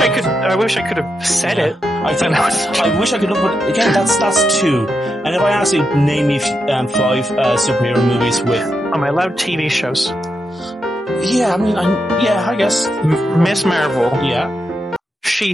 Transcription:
Already playing: C#3 F3 G#3 G#4
0.00 D#5
0.24 C3 G3 C4 A#4 E5
0.77 F2 F5
1.29 F3 C4 G#4
1.83 F2 G#4
2.00 G#3 C4 F4
2.08 C5
2.19 G#3 C4 F4
2.34 G#3 C4 F4 F5
2.46 G5
2.51 G#3 C4 F4
2.58 F5
2.68 G#3 C4 F4 C#5
2.84 G#2 D#5
3.02 G#3 C4 D#4
3.18 G#3 C4 D#4
3.35 G#3 C4 D#4 C#5
3.48 A#4
3.52 G#3 C4 D#4
3.60 C5
3.69 G#3 C4 D#4
3.85 A#2 G4
4.02 G3 C#4
4.09 A#4
4.19 G3 C#4
4.36 G3 C#4 D#5
4.53 G3 C#4
4.61 C#5
4.71 G3 C#4
4.88 C3 C5
5.06 G#3 C4 F4
5.23 G#3 C4 F4
5.38 C3 A#4
5.51 G#4
5.56 G3 C4 E4
5.63 G4
5.73 G3 C4 E4
5.79 A#4
5.91 F2 G#4
6.10 G#3 C4 G#4
6.17 C5
6.27 G#3 C4 G#4
6.42 G#3 C4 G#4 F5
6.61 G#3 C4 G#4
6.78 G#3 C4 G#4
6.94 G#2 D#5
7.12 G#3 C4 G#4
7.29 G#3 C4 G#4
7.44 G#3 C4 G#4 C#5
7.56 A#4
7.62 G#3 C4 G#4
7.69 C5
7.79 G#3 C4 G#4
7.95 A#2 G4
8.12 G3 D4 F4
8.20 A#4
8.30 G3 D4 F4
8.47 G3 D4 F4 E5
8.65 G3 D4 F4
8.72 D5
8.82 G3 D4 F4 A#4
8.98 C3 C5
9.17 A3 C4 F4
9.34 A3 C4 F4
9.52 C3
9.71 G3 C4 E4
9.89 G3 C4 E4
10.05 F2 F4 A4
10.59 A3 C4 F4
10.82 G4 A#4
11.07 E2 G3 C4 G4 C5
11.60 F2 A3 C4 F4
11.84 A#4 D5
12.10 A#2 A#4 D5
12.60 A#3 D4 F4 A4 C5
12.85 A#4
12.97 A4
13.11 C3 E4 G4
13.64 G3 C4 E4 A4
13.77 A#4
13.89 C5
14.03 A#4
14.14 F2 F4 A4
14.69 F3 C4
14.93 A#4

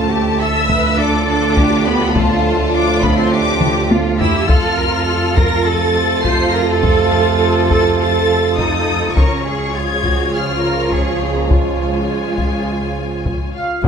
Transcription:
Already playing: D2 A2 F3 A3 D4 F4 A4 A5
0.11 G4
0.39 A4 E5 E6
0.69 B4, taiko
0.98 D4 A4 D6
1.28 D4 D6
1.56 G4, taiko
1.86 B3 B5
2.15 A3 F4 A5, taiko
2.73 D4 F4 D6
3.02 B3 B5, taiko
3.17 C4 C6
3.32 D4 G4 D6
3.62 taiko mid
3.91 F4, taiko high
4.20 E4 G4 E6, taiko low
4.48 F2 C3 F3 A3 F4 A4 F6, taiko
4.79 A#4
5.07 A4
5.36 F4 A#4 A#6, taiko
5.65 A4 A6
6.24 F4 C5 C7, taiko
6.53 A#4 A#6
6.67 A4 A6
6.83 A4, taiko
7.12 F4
7.41 A4
7.70 A4 A6, taiko
7.99 F4 A4 A6
8.57 D#4 A4 D#6, taiko
9.16 C#2 C#3 F3 G#3 C#4 F4 A#4 C#5 C#6, taiko
9.46 G#4
9.75 F4 G#4 G#6
10.05 F#4, taiko
10.33 F4 G#4 F6
10.63 A#4
10.91 C#4 G#4 C#6, taiko
11.20 C4 C6
11.35 A#3 A#5
11.50 G#3 F4 G#5, taiko
12.38 taiko
13.26 taiko
13.55 F4 F5
13.83 F#1 F#2 F#3 F#4 A4 C#5 F#5, taiko

